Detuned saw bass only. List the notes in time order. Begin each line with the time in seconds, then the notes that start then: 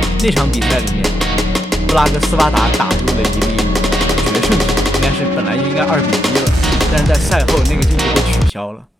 0.03 E1
0.36 A#1
1.04 D#1
1.72 D#1
2.06 F#1
2.40 A#1
2.91 D#1
3.25 E1
3.75 D#1
4.43 D#1
4.77 F#1
6.47 D#1
6.81 D#1
7.48 D#1
7.99 A#1
8.16 A#1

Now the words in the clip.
那场比赛里面，布拉格斯巴达打入了一粒决胜球，应该是本来就应该二比一了，但是在赛后那个进球被取消了。